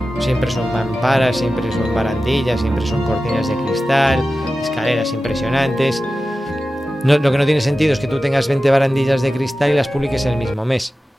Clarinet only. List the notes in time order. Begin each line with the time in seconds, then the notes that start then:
Already playing: F4
0.55 F4
2.91 F4
4.07 D#4
5.26 F4
6.47 D#4
7.28 C5
7.49 C#5
7.69 D#5
8.09 A#4
8.48 G#4
8.87 G4
9.66 C5
9.86 C#5
10.05 D#5
10.45 A#4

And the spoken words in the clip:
Siempre son mamparas, siempre son barandillas, siempre son cortinas de cristal, escaleras impresionantes. lo que no tiene sentido es que tú tengas 20 barandillas de cristal y las publiques en el mismo mes.